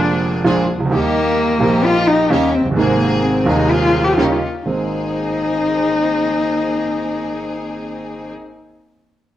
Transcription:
Already playing: F1 F2 D3 G#3 A#3 D4 F4 G#4
0.44 A#1 A#2 D3 G#3 A#3 D4 F4 G#4
0.74 C2
0.80 C#2
0.85 D2
0.89 D#2 D#3 G3 A#3 D#4 G4
0.93 G4
1.58 A#1 A#2 D#3 G3 A#3 D#4 G4
1.62 G4
1.84 F4
2.07 D#4
2.30 D#2 D#3 G3 A#3 C#4 D#4 G4
2.54 C4
2.59 F1
2.65 F#1
2.71 G1 C3 C4
2.75 G#1 G#2 G#3 A#3 C4 D#4 G#4
3.00 A#3
3.23 C4
3.44 D#1 D#2 C3 G#3 A#3 C4 D#4 G#4
3.48 D#4
3.70 F4
4.04 G4
4.13 F4
4.17 D#2 C#3 D#3 G3 A#3 C#4 D#4 G4
4.22 D#4
4.32 F4
4.65 G#1 G#3 A#3 C4 D#4 G#4

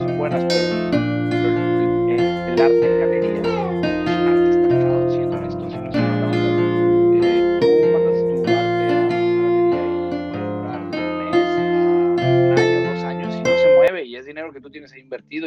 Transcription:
Already playing: F2 C3 F3 F4
0.08 D#4
0.31 F3 C4
0.50 D#4
0.71 A3
0.92 A#2 D4
1.31 F4
1.56 F3
2.18 F2 F4
2.57 A#4
2.82 F3 D4
3.22 G#3
3.44 F2 F4
3.83 D#4
4.06 F3 F4
4.70 C3 D#4
5.32 G2
5.73 A2
5.94 A#2 F3 G#3 D4
6.33 F4
6.58 F3
7.20 F2 F4
7.62 A#4
7.83 F3
8.44 A#2 F4
8.89 D4
9.09 F3 F4
9.72 F2 D4
10.11 D4
10.34 G#2
10.73 G2
10.93 D#4
10.97 F2
11.33 F4
11.57 F3
12.18 C3 F4
12.57 A4
12.84 F3
13.23 A3
13.45 F2 C5

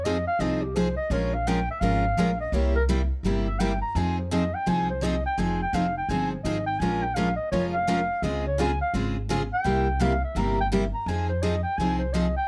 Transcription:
Already playing: F2
0.04 F3 C4 D#4 G#4 D#5
0.27 F5
0.39 C2 F3 C4 D#4 G#4 D#5
0.62 G4
0.76 F3 C4 D#4 G#4 C5
0.97 D#5
1.10 A#1 F3 G#3 C#4 F4 A#4 C#5
1.34 F5
1.47 F3 G#3 C#4 F4 A#4 G5
1.71 E5
1.81 G#1 F3 G#3 C#4 F4 A#4 F5
2.17 A#1 F3 G#3 C#4 F4 A#4
2.40 D#5
2.52 C2 C3 G3 A#3 E4 G4 C#5
2.76 A#4
2.89 C3 G3 A#3 E4 G4
3.23 G1 C3 G3 A#3 E4 G4
3.47 E5
3.59 C3 G3 A#3 E4 G4 G5
3.81 A#5
3.95 F2 F3 C4 D#4 G#4 G#5
4.19 C5
4.31 F3 C4 D#4 G#4 D#5
4.55 G5
4.66 C2 F3 C4 D#4 G#4 G#5
4.90 C5
5.01 F3 C4 D#4 G#4 D#5
5.26 G5
5.38 F1 F3 C4 D#4 G#4 G#5
5.62 G5
5.73 F1 F3 C4 D#4 G#4 F5
5.98 G5
6.09 G1 F3 C4 D#4 G#4 G#5
6.32 C5
6.43 G#1 F3 C4 D#4 G#4 D#5
6.66 G5
6.79 A#1 F3 G#3 C#4 F4 G#5
6.83 A#4
7.02 G5
7.15 F3 G#3 C#4 F4 A#4 F5
7.36 D#5
7.51 F1 F3 G#3 C#4 F4 A#4 C#5
7.74 F5
7.87 F3 G#3 C#4 F4 A#4
8.22 C#2 C#3 G#3 C4 F4 G#4 D#5
8.47 C#5
8.59 C#3 G#3 C4 F4 G#4 G#5
8.81 F5
8.94 G#1 C#3 G#3 C4 F4 G#4
9.30 C#3 G#3 C4 F4 G#4
9.53 G5
9.65 C2 C3 G3 A#3 E4 G4
10.00 C3 G3 A#3 E4 G4 F5
10.24 E5
10.35 G1 C3 G3 A#3 E4 G4 A#5
10.61 G5
10.72 C3 G3 A#3 E4 G4
10.94 A#5
11.06 F2 F3 C4 D#4 G#4 G#5
11.29 C5
11.42 F3 C4 D#4 G#4 D#5
11.63 G5
11.78 C2 F3 C4 D#4 G#4 G#5
11.99 C5
12.13 F3 C4 D#4 G#4 D#5
12.37 G5

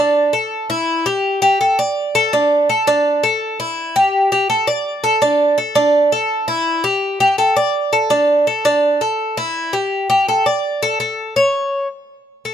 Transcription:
Already playing: D4
0.33 A4
0.70 E4
1.06 G4
1.42 G4
1.61 A4
1.79 D5
2.15 A4
2.33 D4
2.69 A4
2.87 D4
3.23 A4
3.60 E4
3.96 G4
4.32 G4
4.50 A4
4.67 D5
5.04 A4
5.22 D4
5.58 A4
5.75 D4
6.12 A4
6.48 E4
6.84 G4
7.20 G4
7.38 A4
7.56 D5
7.93 A4
8.10 D4
8.47 A4
8.65 D4
9.01 A4
9.37 E4
9.73 G4
10.10 G4
10.28 A4
10.46 D5
10.83 A4
11.00 A4
11.36 C#5
12.45 A4

